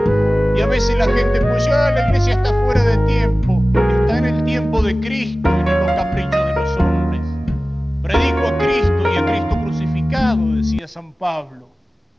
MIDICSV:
0, 0, Header, 1, 5, 480
1, 0, Start_track
1, 0, Key_signature, -6, "minor"
1, 0, Tempo, 674157
1, 39, Time_signature, 4, 2, 24, 8
1, 7681, End_track
2, 0, Start_track
2, 0, Title_t, "Flugelhorn"
2, 0, Program_c, 0, 56
2, 56, Note_on_c, 0, 71, 96
2, 442, Note_on_c, 0, 73, 89
2, 452, Note_off_c, 0, 71, 0
2, 539, Note_on_c, 0, 70, 88
2, 550, Note_off_c, 0, 73, 0
2, 691, Note_on_c, 0, 71, 89
2, 702, Note_off_c, 0, 70, 0
2, 779, Note_on_c, 0, 73, 98
2, 790, Note_off_c, 0, 71, 0
2, 1022, Note_on_c, 0, 75, 97
2, 1033, Note_off_c, 0, 73, 0
2, 1404, Note_on_c, 0, 77, 93
2, 1414, Note_off_c, 0, 75, 0
2, 1503, Note_on_c, 0, 65, 88
2, 1514, Note_off_c, 0, 77, 0
2, 1648, Note_on_c, 0, 66, 84
2, 1658, Note_off_c, 0, 65, 0
2, 1743, Note_on_c, 0, 68, 87
2, 1754, Note_off_c, 0, 66, 0
2, 1979, Note_on_c, 0, 70, 85
2, 1989, Note_off_c, 0, 68, 0
2, 2355, Note_off_c, 0, 70, 0
2, 2695, Note_on_c, 0, 68, 93
2, 2934, Note_on_c, 0, 63, 80
2, 2944, Note_off_c, 0, 68, 0
2, 3406, Note_off_c, 0, 63, 0
2, 7681, End_track
3, 0, Start_track
3, 0, Title_t, "Upright piano"
3, 0, Program_c, 1, 0
3, 0, Note_on_c, 1, 56, 60
3, 0, Note_on_c, 1, 59, 53
3, 0, Note_on_c, 1, 66, 56
3, 0, Note_on_c, 1, 68, 71
3, 476, Note_off_c, 1, 56, 0
3, 479, Note_off_c, 1, 59, 0
3, 483, Note_off_c, 1, 66, 0
3, 484, Note_off_c, 1, 68, 0
3, 751, Note_on_c, 1, 56, 59
3, 756, Note_on_c, 1, 59, 52
3, 761, Note_on_c, 1, 66, 52
3, 767, Note_on_c, 1, 73, 66
3, 1112, Note_off_c, 1, 56, 0
3, 1115, Note_off_c, 1, 59, 0
3, 1117, Note_off_c, 1, 66, 0
3, 1120, Note_off_c, 1, 73, 0
3, 2666, Note_on_c, 1, 56, 73
3, 2673, Note_on_c, 1, 59, 62
3, 2678, Note_on_c, 1, 66, 62
3, 2684, Note_on_c, 1, 70, 75
3, 2856, Note_off_c, 1, 56, 0
3, 2860, Note_off_c, 1, 59, 0
3, 2862, Note_off_c, 1, 66, 0
3, 2865, Note_off_c, 1, 70, 0
3, 3875, Note_on_c, 1, 54, 54
3, 3882, Note_on_c, 1, 61, 52
3, 3883, Note_on_c, 1, 70, 88
3, 3887, Note_on_c, 1, 65, 57
3, 3918, Note_off_c, 1, 70, 0
3, 4033, Note_on_c, 1, 73, 89
3, 4185, Note_on_c, 1, 77, 94
3, 4201, Note_off_c, 1, 73, 0
3, 4503, Note_on_c, 1, 75, 89
3, 4522, Note_off_c, 1, 77, 0
3, 4568, Note_off_c, 1, 54, 0
3, 4572, Note_off_c, 1, 61, 0
3, 4574, Note_off_c, 1, 65, 0
3, 4673, Note_on_c, 1, 70, 67
3, 4676, Note_off_c, 1, 75, 0
3, 4833, Note_on_c, 1, 54, 46
3, 4835, Note_on_c, 1, 61, 41
3, 4838, Note_on_c, 1, 65, 51
3, 4899, Note_off_c, 1, 70, 0
3, 5052, Note_off_c, 1, 54, 0
3, 5053, Note_off_c, 1, 61, 0
3, 5055, Note_off_c, 1, 65, 0
3, 5794, Note_on_c, 1, 66, 55
3, 5796, Note_on_c, 1, 70, 88
3, 5798, Note_on_c, 1, 61, 54
3, 5800, Note_on_c, 1, 65, 66
3, 5960, Note_on_c, 1, 73, 83
3, 5962, Note_off_c, 1, 70, 0
3, 6119, Note_on_c, 1, 68, 85
3, 6124, Note_off_c, 1, 73, 0
3, 6443, Note_on_c, 1, 70, 87
3, 6449, Note_off_c, 1, 68, 0
3, 6511, Note_off_c, 1, 61, 0
3, 6514, Note_off_c, 1, 65, 0
3, 6520, Note_on_c, 1, 51, 46
3, 6522, Note_on_c, 1, 61, 44
3, 6524, Note_on_c, 1, 65, 51
3, 6601, Note_on_c, 1, 77, 85
3, 6606, Note_off_c, 1, 70, 0
3, 6736, Note_off_c, 1, 51, 0
3, 6737, Note_off_c, 1, 61, 0
3, 6738, Note_off_c, 1, 65, 0
3, 6823, Note_off_c, 1, 77, 0
3, 7681, Note_off_c, 1, 66, 0
3, 7681, End_track
4, 0, Start_track
4, 0, Title_t, "Upright bass"
4, 0, Program_c, 2, 32
4, 40, Note_on_c, 2, 32, 99
4, 523, Note_off_c, 2, 32, 0
4, 523, Note_on_c, 2, 30, 87
4, 977, Note_off_c, 2, 30, 0
4, 1002, Note_on_c, 2, 34, 88
4, 1457, Note_off_c, 2, 34, 0
4, 1481, Note_on_c, 2, 31, 87
4, 1936, Note_off_c, 2, 31, 0
4, 1959, Note_on_c, 2, 32, 97
4, 2415, Note_off_c, 2, 32, 0
4, 2441, Note_on_c, 2, 35, 88
4, 2919, Note_off_c, 2, 35, 0
4, 2919, Note_on_c, 2, 39, 88
4, 3375, Note_off_c, 2, 39, 0
4, 3397, Note_on_c, 2, 38, 81
4, 3854, Note_off_c, 2, 38, 0
4, 3879, Note_on_c, 2, 39, 93
4, 4246, Note_off_c, 2, 39, 0
4, 4358, Note_on_c, 2, 37, 85
4, 4815, Note_off_c, 2, 37, 0
4, 4840, Note_on_c, 2, 39, 90
4, 5296, Note_off_c, 2, 39, 0
4, 5323, Note_on_c, 2, 37, 83
4, 5777, Note_off_c, 2, 37, 0
4, 5805, Note_on_c, 2, 39, 97
4, 6169, Note_off_c, 2, 39, 0
4, 6287, Note_on_c, 2, 41, 88
4, 6739, Note_off_c, 2, 41, 0
4, 6768, Note_on_c, 2, 39, 88
4, 7220, Note_off_c, 2, 39, 0
4, 7243, Note_on_c, 2, 38, 89
4, 7681, Note_off_c, 2, 38, 0
4, 7681, End_track
5, 0, Start_track
5, 0, Title_t, "Muted upright bass strokes"
5, 4269, Note_on_c, 9, 29, 47
5, 4341, Note_off_c, 9, 29, 0
5, 6191, Note_on_c, 9, 29, 43
5, 6262, Note_off_c, 9, 29, 0
5, 7681, End_track
0, 0, End_of_file